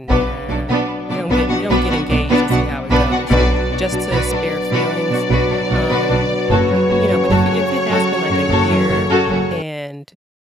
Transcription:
0.09 0.17 B1 medium
0.09 0.18 B2 soft
0.09 2.94 F#3 soft
0.09 0.28 B3 soft
0.09 0.29 B3 soft
0.09 2.95 D4 soft
0.09 0.29 D4 soft
0.09 0.29 B4 soft
0.09 taiko soft
0.49 0.58 B1 soft
0.49 0.58 B2 soft
0.49 0.59 B3 soft
0.49 0.57 D4 soft
0.49 0.58 D4 soft
0.49 0.57 D5 soft
0.69 0.78 B2 soft
0.69 0.88 B3 soft
0.69 0.89 B3 soft
0.69 0.89 D4 soft
0.69 0.88 B4 soft
1.10 1.18 B2 soft
1.10 1.18 B3 soft
1.10 1.18 D4 soft
1.10 1.18 D5 soft
1.30 1.38 B1 soft
1.30 1.38 B2 soft
1.30 1.48 B3 soft
1.30 1.49 B3 soft
1.30 1.49 D4 soft
1.30 1.49 B4 soft
1.49 1.58 B2 soft
1.49 1.58 B3 soft
1.49 1.58 D4 soft
1.49 1.57 F#4 soft
1.49 1.57 F#5 soft
1.70 1.78 B1 medium
1.70 1.78 B2 medium
1.70 1.89 B3 medium
1.70 1.89 D4 medium
1.70 1.88 B4 medium
1.90 1.98 B2 soft
1.90 1.98 B3 soft
1.90 1.98 D4 soft
1.90 1.98 F#4 soft
1.90 1.98 F#5 soft
2.10 2.18 B1 soft
2.10 2.18 B2 soft
2.10 2.18 B3 soft
2.10 2.18 D4 soft
2.10 2.18 D5 soft
2.29 2.38 B2 medium
2.29 2.48 B3 soft
2.29 2.48 B3 medium
2.29 2.49 D4 medium
2.29 2.48 B4 medium
2.50 2.58 B1 soft
2.50 2.58 B2 soft
2.50 2.59 B3 medium
2.50 2.58 D4 soft
2.50 2.59 F#4 soft
2.50 2.58 F#5 soft
2.90 2.98 B1 medium
2.90 2.98 B2 medium
2.90 3.10 B3 medium
2.90 3.10 D4 medium
2.90 3.10 B4 medium
3.10 3.18 B2 soft
3.10 3.20 B3 soft
3.10 3.20 D4 soft
3.10 3.19 F#4 soft
3.10 3.19 F#5 soft
3.30 3.49 B1 medium
3.30 3.49 B2 medium
3.30 6.47 B2 soft
3.30 9.52 F#3 medium
3.30 6.47 D4 soft
3.30 3.50 F#4 medium
3.30 7.27 B4 medium
3.30 3.50 B4 medium
3.30 6.47 D5 medium
3.30 taiko soft
3.51 3.59 B2 soft
3.51 3.60 D4 soft
3.51 3.60 F#4 soft
3.71 3.79 B1 soft
3.71 3.79 B2 soft
3.71 3.79 F#4 soft
3.71 3.80 F#4 soft
3.91 3.99 B2 soft
3.91 4.00 D4 soft
3.91 4.00 F#4 soft
4.10 4.18 B1 medium
4.10 4.19 B2 soft
4.10 4.30 F#4 soft
4.10 4.30 B4 medium
4.31 4.39 B2 soft
4.31 4.40 D4 soft
4.31 4.40 F#4 soft
4.71 4.79 B2 medium
4.71 4.90 F#4 medium
4.71 4.90 B4 soft
5.11 5.19 B2 soft
5.11 5.19 F#4 soft
5.30 5.38 B1 soft
5.30 5.39 B2 medium
5.30 5.49 F#4 soft
5.30 5.49 B4 soft
5.51 5.59 B2 soft
5.51 5.59 D4 soft
5.51 5.59 F#4 soft
5.70 5.78 B1 soft
5.70 5.78 B2 soft
5.70 5.78 F#4 soft
5.70 5.79 F#4 soft
5.89 5.98 B2 soft
5.89 6.10 F#4 soft
5.89 6.08 B4 soft
6.09 6.19 B1 soft
6.09 6.18 B2 soft
6.09 6.17 D4 soft
6.09 6.19 F#4 soft
6.50 6.59 F#1 medium
6.50 6.58 F#2 medium
6.50 9.52 C#3 soft
6.50 9.62 C#4 soft
6.50 6.69 F#4 medium
6.50 6.69 A4 soft
6.50 9.62 C#5 soft
6.70 6.78 F#2 soft
6.70 6.78 C#4 soft
6.70 6.79 F#4 soft
6.90 6.99 F#1 soft
6.90 6.98 F#2 soft
6.90 6.98 F#4 soft
6.90 6.99 F#4 soft
7.10 7.18 F#2 soft
7.10 7.18 C#4 soft
7.10 7.19 F#4 soft
7.30 7.39 F#1 medium
7.30 7.38 F#2 medium
7.30 7.49 F#4 medium
7.30 7.49 A4 soft
7.30 9.62 A4 soft
7.50 7.58 F#2 soft
7.50 7.59 C#4 soft
7.50 7.59 F#4 soft
7.90 7.98 F#2 medium
7.90 8.09 F#4 medium
7.90 8.09 A4 medium
8.30 8.38 F#2 soft
8.30 8.39 F#4 soft
8.50 8.58 F#1 medium
8.50 8.58 F#2 medium
8.50 8.69 F#4 medium
8.50 8.69 A4 medium
8.69 8.77 F#2 soft
8.69 8.78 C#4 soft
8.69 8.78 F#4 soft
8.89 8.98 F#1 soft
8.89 8.97 F#2 soft
8.89 8.98 F#4 soft
9.09 9.17 F#2 medium
9.09 9.29 F#4 medium
9.09 9.28 A4 medium
9.29 9.37 F#1 soft
9.29 9.37 F#2 soft
9.29 9.38 C#4 medium
9.29 9.38 F#4 soft

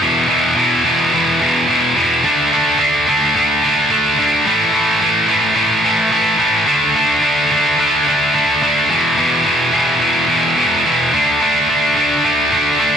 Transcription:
0.01 0.27 E2 loud
0.01 0.28 B2 loud
0.01 0.28 E3 loud
0.28 0.54 E2 medium
0.28 0.56 B2 medium
0.28 0.56 E3 loud
0.56 0.83 E2 medium
0.56 0.84 B2 medium
0.56 0.85 E3 loud
0.85 1.12 E2 medium
0.85 1.12 B2 medium
0.85 1.13 E3 loud
1.13 1.40 E2 medium
1.13 1.41 B2 loud
1.13 1.41 E3 loud
1.41 1.67 E2 medium
1.41 1.68 B2 loud
1.41 1.68 E3 loud
1.68 1.95 E2 medium
1.68 1.95 B2 medium
1.68 1.96 E3 medium
1.96 2.22 E2 medium
1.96 2.23 B2 medium
1.96 2.23 E3 medium
2.24 2.51 D3 medium
2.24 2.52 A3 loud
2.24 2.52 D4 loud
2.52 2.78 D3 medium
2.52 2.79 A3 medium
2.52 2.78 D4 loud
2.79 3.06 D3 medium
2.79 3.07 A3 medium
2.79 3.07 D4 loud
3.07 3.34 D3 medium
3.07 3.35 A3 medium
3.07 3.35 D4 medium
3.35 3.62 D3 medium
3.35 3.63 A3 loud
3.35 3.63 D4 loud
3.63 3.89 D3 loud
3.63 3.90 A3 loud
3.63 3.90 D4 loud
3.91 4.18 D3 medium
3.91 4.19 A3 medium
3.91 4.19 D4 medium
4.19 4.45 D3 medium
4.19 4.47 A3 medium
4.19 4.45 D4 medium
4.47 4.72 A2 loud
4.47 4.73 E3 loud
4.47 4.74 A3 loud
4.74 4.99 A2 medium
4.74 5.00 E3 loud
4.74 5.02 A3 medium
5.01 5.27 A2 medium
5.01 5.28 E3 medium
5.01 5.29 A3 medium
5.28 5.54 A2 medium
5.28 5.55 E3 loud
5.28 5.56 A3 loud
5.55 5.83 A2 loud
5.55 5.83 E3 loud
5.55 5.84 A3 loud
5.84 6.11 A2 loud
5.84 6.11 E3 loud
5.84 6.11 A3 loud
6.12 6.38 A2 medium
6.12 6.38 E3 loud
6.12 6.39 A3 loud
6.39 6.66 A2 medium
6.39 6.66 E3 medium
6.39 6.66 A3 loud
6.67 6.94 D3 medium
6.67 6.95 A3 loud
6.67 6.95 D4 loud
6.95 7.22 D3 medium
6.95 7.23 A3 medium
6.95 7.23 D4 loud
7.23 7.50 D3 medium
7.23 7.50 A3 medium
7.23 7.51 D4 medium
7.51 7.77 D3 medium
7.51 7.78 A3 medium
7.51 7.79 D4 loud
7.78 8.06 D3 medium
7.78 8.06 A3 loud
7.78 8.07 D4 loud
8.07 8.33 D3 medium
8.07 8.33 A3 medium
8.07 8.34 D4 loud
8.34 8.61 D3 medium
8.34 8.61 A3 medium
8.34 8.62 D4 medium
8.62 8.89 D3 medium
8.62 8.89 A3 medium
8.62 8.89 D4 loud
8.90 9.16 E2 loud
8.90 9.17 B2 loud
8.90 9.18 E3 loud
9.17 9.44 E2 medium
9.17 9.45 B2 medium
9.17 9.45 E3 loud
9.45 9.72 E2 medium
9.45 9.73 B2 medium
9.45 9.73 E3 loud
9.73 9.99 E2 medium
9.73 10.00 B2 medium
9.73 10.01 E3 loud
10.01 10.27 E2 medium
10.01 10.28 B2 loud
10.01 10.29 E3 loud
10.29 10.56 E2 medium
10.29 10.56 B2 loud
10.29 10.57 E3 loud
10.57 10.84 E2 medium
10.57 10.85 B2 medium
10.57 10.85 E3 loud
10.85 11.11 E2 medium
10.85 11.12 B2 medium
10.85 11.12 E3 loud
11.13 11.40 D3 medium
11.13 11.41 A3 loud
11.13 11.41 D4 loud
11.41 11.68 D3 medium
11.41 11.69 A3 loud
11.41 11.68 D4 medium
11.69 11.95 D3 medium
11.69 11.96 A3 medium
11.69 11.96 D4 loud
11.96 12.23 D3 medium
11.96 12.24 A3 loud
11.96 12.24 D4 loud
12.24 12.51 D3 loud
12.24 12.51 A3 loud
12.24 12.52 D4 loud
12.52 12.79 D3 medium
12.52 12.79 A3 loud
12.52 12.80 D4 loud
12.80 12.97 D3 medium
12.80 12.97 A3 medium
12.80 12.97 D4 loud

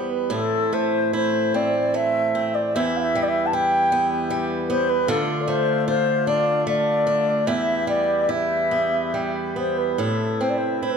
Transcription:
0.00 0.30 E2 medium
0.00 0.39 G3 soft
0.00 0.39 B3 soft
0.00 0.30 E4 soft
0.00 0.11 C5 medium
0.10 0.33 B4 medium
0.30 2.74 A2 medium
0.30 2.72 A2 medium
0.30 5.04 E3 soft
0.30 2.72 C4 medium
0.30 1.13 E4 medium
0.30 0.75 A4 medium
0.73 1.93 A3 soft
0.73 1.14 C5 medium
1.13 2.76 E4 medium
1.13 1.57 C5 medium
1.54 2.34 C4 soft
1.54 1.96 D5 medium
1.94 2.82 A3 soft
1.94 2.55 E5 medium
2.35 2.83 C4 soft
2.54 2.76 D5 medium
2.74 5.09 E2 medium
2.74 5.06 B3 medium
2.74 3.52 E4 medium
2.74 5.06 G4 medium
2.74 2.97 E5 medium
2.96 3.02 F5 medium
3.01 3.24 E5 loud
3.15 4.29 G3 medium
3.22 3.29 D5 medium
3.28 3.47 E5 loud
3.46 3.55 A5 medium
3.53 5.08 E4 medium
3.53 4.43 G5 loud
3.92 4.68 B3 medium
4.30 5.16 G3 medium
4.69 5.16 B3 medium
4.69 4.90 C5 medium
4.89 5.10 B4 medium
5.06 7.43 D3 medium
5.06 7.46 D3 medium
5.06 7.42 A3 medium
5.06 7.42 F4 medium
5.06 5.86 F4 medium
5.06 5.42 A4 medium
5.41 5.50 D5 medium
5.48 6.66 A3 medium
5.48 5.87 C5 loud
5.88 7.46 F4 medium
5.88 6.29 C5 loud
6.27 7.05 D4 medium
6.27 6.66 D5 medium
6.67 7.54 A3 medium
6.67 7.48 D5 medium
7.07 7.54 D4 medium
7.46 10.00 E2 medium
7.46 9.97 E3 medium
7.46 8.28 E4 medium
7.46 9.97 G4 medium
7.46 10.96 B4 medium
7.46 7.87 E5 medium
7.87 9.13 G3 soft
7.87 8.31 D5 medium
8.29 9.99 E4 medium
8.29 9.29 E5 medium
8.71 9.56 B3 soft
9.14 10.08 G3 soft
9.56 10.44 B3 soft
9.56 9.79 C5 medium
9.77 9.91 B4 medium
9.91 10.01 B4 soft
9.98 10.96 A2 medium
9.98 10.96 C3 medium
9.98 10.96 A3 medium
9.98 10.82 E4 soft
9.98 10.44 A4 medium
10.41 10.96 C4 soft
10.41 10.51 C5 medium
10.49 10.59 D5 medium
10.57 10.83 C5 medium
10.82 10.96 E4 soft
10.82 10.92 C5 medium
10.90 10.96 B4 medium

